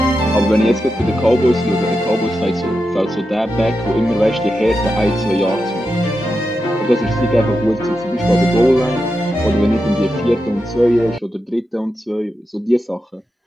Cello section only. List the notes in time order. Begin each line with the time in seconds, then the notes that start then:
Already playing: C4
0.20 A3
0.61 G3
1.00 F3
3.46 A#2
4.07 D3
4.27 F3
4.66 A#3
4.85 G3
5.06 A3
5.47 G3
5.85 F3
6.04 D3
6.23 D#3
6.63 C3
8.17 F3
8.75 D3
8.95 F3
9.33 D#3
9.52 C3
9.71 D3
10.14 C3
10.55 A#2